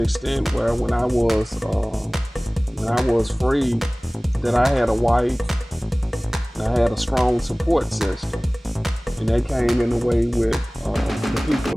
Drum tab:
RD |x-----------x-----------x-----------x-----------|x-----------x-----------x-----------x-----------|x-----------x-----------x-----------x-----------|x-----------x-----------x-----------x-----------|
HH |x--x--o--x--x--x--o--x--x--x--o--x--x--x--o--x--|x--x--o--x--x--x--o--x--x--x--o--x--x--x--o--x--|x--x--o--x--x--x--o--x--x--x--o--x--x--x--o--x--|x--x--o--x--x--x--o--x--x--x--o--x--x--x--o--x--|
CP |------------x-----------------------x-----------|------------x-----------------------x-----------|------------x-----------------------x--x--------|------------x-----------------------x-----------|
SD |---r-----r--------r-----r-----r--------r-----r--|---r--------r-----r-----r--------r-----r-----r--|------r-----r--------------r-----r-----r--------|---r-----r-----r--------r-----r-----r--------r--|
BD |o-----------o-----------o-----------o-----------|o-----------o-----------o-----------o-----------|o-----------o-----------o-----------o-----------|o-----------o-----------o-----------o-----------|

RD |x-----------x-----------x-----------x-----------|x-----------x-----------x-----------x-----------|x-----------x-----------x-----------x-----------|
HH |x--x--o--x--x--x--o--x--x--x--o--x--x--x--o--x--|x--x--o--x--x--x--o--x--x--x--o--x--x--x--o--x--|x--x--o--x--x--x--o--x--x--x--o--x--x--x--o--x--|
CP |------------x-----------------------x-----------|------------x-----------------------x-----------|------------x-----------------------x-----------|
SD |---r-----r--------r-----r-----r--------r-----r--|---r--------r-----r-----r--------r-----r-----r--|------r-----r-----------o---o---o---o---o---o---|
BD |o-----------o-----------o-----------o-----------|o-----------o-----------o-----------o-----------|o-----------o-----------o-----------o-----------|